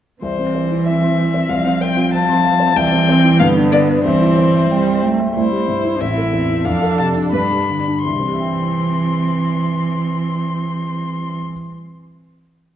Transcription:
0.22 C2 E3 C4 C5
0.39 C4
0.55 C5
0.71 E4
0.86 E5
1.02 C6
1.34 C5
1.49 C2 F3 F5
1.65 C4
1.81 C5 G5
1.97 F4
2.13 F5 A5
2.29 C6
2.45 F5
2.60 C5
2.76 C2 E3 C4 G5
2.93 C4
3.09 C5
3.24 E4
3.40 G2 D3 B3 F5
3.57 D4
3.72 B4 D5
3.89 D5
4.04 C2 E3 C4 C5
4.22 E4
4.38 C5
4.54 E5
4.69 G3 G5
4.87 C6
5.02 A3 G5
5.20 E5
5.35 C2 E4 C5
5.52 G4
5.68 G2
5.85 E4
5.99 A1 C4 E4 E5
6.17 A4
6.32 E2 C4
6.49 E4
6.64 F2 D4 A4 F5
6.82 A4
6.99 C3 A5
7.16 D4
7.32 G2 D4 B4 B5
7.51 G4
7.70 D3
7.88 D4
8.04 C2 E3 C4 C6
8.12 C3
8.20 C4
8.26 G4
8.33 E5
8.40 G5

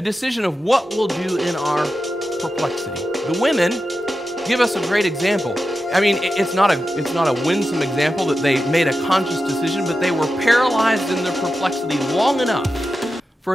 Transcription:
0.72 F4 G4 A4 A#4 C5 F5 F6, closed hi-hat
0.91 closed hi-hat
1.09 snare, closed hi-hat
1.28 F4 G4 A4 A#4 C5, closed hi-hat
1.38 snare
1.47 closed hi-hat
1.57 closed hi-hat
1.65 closed hi-hat
1.76 snare
1.85 snare, closed hi-hat
2.04 closed hi-hat
2.21 F4 G4 A4 A#4 C5, closed hi-hat
2.32 closed hi-hat
2.40 closed hi-hat
2.58 snare, closed hi-hat
2.69 snare
2.77 F4 G4 A4 A#4 C5, closed hi-hat
2.96 closed hi-hat
3.14 snare, closed hi-hat
3.34 closed hi-hat
3.52 closed hi-hat
3.71 F4 G4 A4 A#4 C5, closed hi-hat
3.90 closed hi-hat
4.08 snare, closed hi-hat
4.26 F4 G4 A4 A#4 C5, closed hi-hat
4.37 snare
4.45 closed hi-hat
4.55 closed hi-hat
4.64 closed hi-hat
4.74 snare
4.83 snare, closed hi-hat
5.01 closed hi-hat
5.20 F4 G4 A4 A#4 C5, closed hi-hat
5.30 closed hi-hat
5.38 closed hi-hat
5.56 snare, closed hi-hat
5.67 snare
5.76 F4 G4 A4 A#4 C5, closed hi-hat
5.94 closed hi-hat
6.13 snare, closed hi-hat
6.31 closed hi-hat
6.42 snare
6.51 closed hi-hat
6.69 C#4 D#4 F4 F#4 G#4, closed hi-hat
6.87 closed hi-hat
7.05 snare, closed hi-hat
7.25 C#4 D#4 F4 F#4 G#4, closed hi-hat
7.35 snare
7.44 closed hi-hat
7.53 closed hi-hat
7.61 closed hi-hat
7.72 snare
7.81 snare, closed hi-hat
8.00 closed hi-hat
8.18 C#4 D#4 F4 F#4 G#4, closed hi-hat
8.28 closed hi-hat
8.36 closed hi-hat
8.56 snare, closed hi-hat
8.65 snare
8.74 C#4 D#4 F4 F#4 G#4, closed hi-hat
8.92 closed hi-hat
9.11 snare, closed hi-hat
9.30 closed hi-hat
9.49 closed hi-hat
9.67 C#4 D#4 F4 F#4 G#4, closed hi-hat
9.86 closed hi-hat
10.03 snare, closed hi-hat
10.22 C#4 D#4 F4 F#4 G#4, snare, closed hi-hat
10.41 closed hi-hat
10.51 snare, closed hi-hat
10.70 closed hi-hat
10.79 snare, closed hi-hat
10.96 snare, closed hi-hat
11.07 snare, closed hi-hat
11.16 C#4 D#4 F4 F#4 G#4, snare, closed hi-hat
11.26 snare, closed hi-hat
11.34 snare, closed hi-hat
11.45 snare, closed hi-hat
11.53 snare, closed hi-hat
11.63 snare
11.72 C#4 D#4 F4 F#4 G#4, closed hi-hat
11.90 snare, closed hi-hat
12.00 snare, closed hi-hat
12.08 snare, closed hi-hat
12.19 snare, closed hi-hat
12.27 closed hi-hat
12.38 closed hi-hat
12.46 closed hi-hat
12.64 F4 G4 A4 A#4 C5 F5 F6, kick, closed hi-hat, ride
12.75 snare
12.83 closed hi-hat, ride
12.94 snare
13.02 A#3 C4 D4 F4 A4, snare, closed hi-hat, ride
13.12 snare

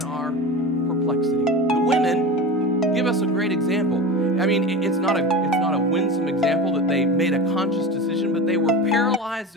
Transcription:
Already playing: E4
0.01 closed hi-hat
0.12 E3 B3 C#4 G#4
1.47 E5
1.70 G#5
1.92 F#3 D#4 F#5
2.82 D#5
3.73 C#4 E4 B4
5.08 E5
5.31 G#5
5.53 F#5
6.43 E5
7.34 G#3
8.69 E5
8.91 G#5

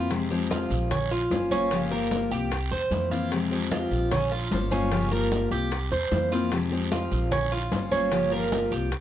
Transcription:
Already playing: F2 E3 A#3 F4
0.10 C3 F3 G#3 C4 G4, high bongo, high conga, long guiro, maracas
0.30 F3 G#3 C4 G4, high bongo, high conga, maracas
0.51 F4, high bongo, high conga, short guiro, maracas
0.70 A#1, high bongo, high conga, short guiro, maracas
0.90 C#4, muted steel-string acoustic guitar stroke, high bongo, high conga, low conga, long guiro, maracas
1.11 F4, high bongo, high conga, maracas
1.30 G1 A#3 C#4 F4 C5, high bongo, low bongo, high conga, short guiro, maracas
1.51 A#3 C#4 F4 C5, high conga, short guiro, maracas
1.71 C#3 F3 A#3 F4 G4, high bongo, high conga, long guiro, maracas
1.91 F3 A#3 F4 G4 A#4, high bongo, high conga, maracas
2.11 high bongo, high conga, short guiro, maracas
2.31 C2 G4, high bongo, short guiro, maracas
2.51 muted steel-string acoustic guitar stroke, high bongo, high conga, long guiro, maracas
2.71 E2 C5, high bongo, high conga, maracas
2.91 F2 E3 A#3 C4 E4, high bongo, low bongo, high conga, short guiro, maracas
3.11 E3 A#3 C4 E4 F4, high conga, short guiro, maracas
3.31 C3 F3 G#3 C4 G4, high bongo, high conga, long guiro, maracas
3.51 F3 G#3 C4 G4, high bongo, high conga, maracas
3.71 F4, high bongo, high conga, short guiro, maracas
3.91 A#1, high bongo, high conga, short guiro, maracas
4.11 C#4, muted steel-string acoustic guitar stroke, high bongo, high conga, low conga, long guiro, maracas
4.31 F4, high bongo, high conga, maracas
4.51 G1 A#3 C#4 F4 C5, high bongo, low bongo, high conga, short guiro, maracas
4.71 A#3 C#4 F4 C5, high conga, short guiro, maracas
4.91 C#3 F3 A#3 F4 G4, high bongo, long guiro, maracas
5.11 F3 A#3 F4 G4 A#4, high bongo, high conga, maracas
5.32 high bongo, high conga, short guiro, maracas
5.51 C2 G4, high bongo, short guiro, maracas
5.71 muted steel-string acoustic guitar stroke, high bongo, high conga, long guiro, maracas
5.91 E2 C5, high bongo, high conga, maracas
6.11 F2 E3 A#3 C4 E4, high bongo, low bongo, high conga, short guiro, maracas
6.31 E3 A#3 C4 E4 F4, high conga, short guiro, maracas
6.52 C3 F3 G#3 C4 G4, high bongo, high conga, long guiro, maracas
6.71 F3 G#3 C4 G4, high bongo, high conga, maracas
6.92 F4, high bongo, high conga, short guiro, maracas
7.11 A#1, high bongo, high conga, short guiro, maracas
7.32 C#4, muted steel-string acoustic guitar stroke, high bongo, high conga, low conga, long guiro, maracas
7.52 F4, high bongo, high conga, maracas
7.71 G1 A#3 C#4 F4 C5, high bongo, low bongo, high conga, short guiro, maracas
7.91 A#3 C#4 F4 C5, high conga, short guiro, maracas
8.11 C#3 F3 A#3 F4 G4, high bongo, high conga, long guiro, maracas
8.31 F3 A#3 F4 G4 A#4, high bongo, high conga, maracas
8.52 high bongo, high conga, short guiro, maracas
8.72 C2 G4, high bongo, short guiro, maracas
8.92 muted steel-string acoustic guitar stroke, high bongo, high conga, long guiro, maracas

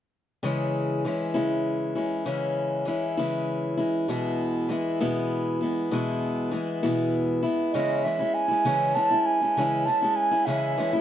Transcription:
0.43 C#3 E3 G#3 C#4 E4
1.05 E3 G#3 C#4 E4
1.34 C#3 E3 G#3 C#4 E4
1.95 G#3 C#4 E4
2.26 C#3 E3 G#3 C#4 E4
2.85 E3 G#3 C#4 E4
3.17 C#3 E3 G#3 C#4 E4
3.77 G#3 C#4 E4
4.08 B2 E3 G#3 B3 E4
4.69 E3 G#3 B3 E4
5.00 B2 E3 G#3 B3 E4
5.61 G#3 B3 E4
5.91 B2 E3 G#3 B3 E4
6.51 E3 G#3 B3 E4
6.83 B2 E3 G#3 B3 E4
7.43 G#3 B3 E4
7.72 C#3 E3 G#3 C#4 E4 D#5
8.03 E3 G#3 C#4 E5
8.07 E4
8.19 G#3 C#4 E4
8.34 G#5
8.48 G#3 C#4 E4
8.65 C#3 E3 G#3 C#4 E4
8.95 E3 G#3 C#4 E4 A5
9.11 G#3 C#4 E4
9.26 G#5
9.41 G#3 C#4 E4
9.57 C#3 E3 G#3 C#4 E4
9.85 E3 G#3 C#4 A5
9.89 E4
10.01 G#3 C#4 E4
10.16 G#5
10.31 G#3 C#4 E4
10.46 C#3 E3 G#3 C#4 E4 E5
10.77 E3 G#3 C#4 E4
10.93 G#3 C#4 E4

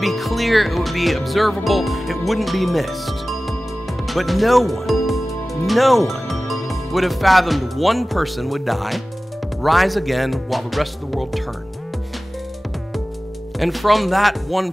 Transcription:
Already playing: A2 C3 A3 C4 E4
0.06 A4 C6
0.16 C3
0.26 A1, kick
0.66 A1 B4, kick
0.77 A1, kick
0.86 E6, snare, clap
1.06 E2 C5, kick, snare, clap
1.27 G4
1.47 A4
1.63 A3 E4 C6
1.67 A1 C4 A4, kick, closed hi-hat
1.87 A1, kick, open hi-hat
2.07 closed hi-hat
2.27 B4, closed hi-hat
2.47 D6, snare, clap, closed hi-hat
2.68 C5, closed hi-hat
2.78 G1
2.87 D5 E6, closed hi-hat
3.08 A1 D6, kick, closed hi-hat
3.28 C2 A4 C6, closed hi-hat
3.48 A1, kick, closed hi-hat
3.68 closed hi-hat
3.88 A2 B4, kick, closed hi-hat
3.99 A1, kick
4.08 E6, snare, clap, closed hi-hat
4.28 A1 C5, kick, snare, clap
4.39 snare
4.49 G4, closed hi-hat
4.59 E2
4.69 A4, closed hi-hat
4.85 A1 C3 A3 E4 A4 C6, kick, closed hi-hat
4.93 C4
5.09 A1, kick, open hi-hat
5.29 closed hi-hat
5.49 B4, closed hi-hat
5.69 A2 D6, snare, clap, closed hi-hat
5.89 C5, closed hi-hat
6.10 D5 E6, closed hi-hat
6.30 A2 D6, kick, closed hi-hat
6.50 A4 C6, closed hi-hat
6.61 C3
6.70 A1, kick, open hi-hat
6.90 closed hi-hat
6.97 closed hi-hat
7.04 closed hi-hat
7.10 A1 B4, kick, closed hi-hat
7.21 A1, kick
7.31 E6, snare, clap, closed hi-hat
7.51 E2 C5, kick, snare, clap
7.71 G4, closed hi-hat
7.91 A4, closed hi-hat
8.11 A1 A4, kick, closed hi-hat
8.31 closed hi-hat
8.42 A2
8.51 closed hi-hat
8.71 A2 B4, kick, closed hi-hat
8.92 snare, clap, closed hi-hat
9.12 C5, closed hi-hat
9.17 closed hi-hat
9.22 closed hi-hat
9.27 closed hi-hat
9.32 D5, closed hi-hat
9.43 A1, kick
9.52 A1, kick, closed hi-hat
9.72 A1 A4, kick, closed hi-hat
9.92 closed hi-hat
10.12 closed hi-hat
10.32 A2 B4, kick, closed hi-hat
10.53 snare, clap, closed hi-hat
10.73 A1 C5, kick, snare, clap, closed hi-hat
10.93 E2 G4, closed hi-hat
11.13 A1 A4, kick
11.33 A1 A4, kick, closed hi-hat
11.53 closed hi-hat
11.73 E3, closed hi-hat
11.94 C2 B4, kick, closed hi-hat
12.14 snare, clap, closed hi-hat
12.34 C5, closed hi-hat
12.39 closed hi-hat
12.45 closed hi-hat
12.49 closed hi-hat
12.54 D5, closed hi-hat
12.65 A1, kick
12.74 A2, kick, closed hi-hat
12.94 A1 A4, kick, closed hi-hat
13.14 closed hi-hat
13.35 closed hi-hat
13.55 A1 B4, kick, closed hi-hat
13.75 snare, clap, closed hi-hat
13.95 C5, snare, clap, closed hi-hat
14.02 closed hi-hat
14.08 closed hi-hat
14.15 G4, closed hi-hat
14.35 A1 A4, kick, open hi-hat

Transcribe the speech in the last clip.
be clear, it would be observable, it wouldn't be missed. But no one, no one would have fathomed one person would die, rise again while the rest of the world turned. And from that one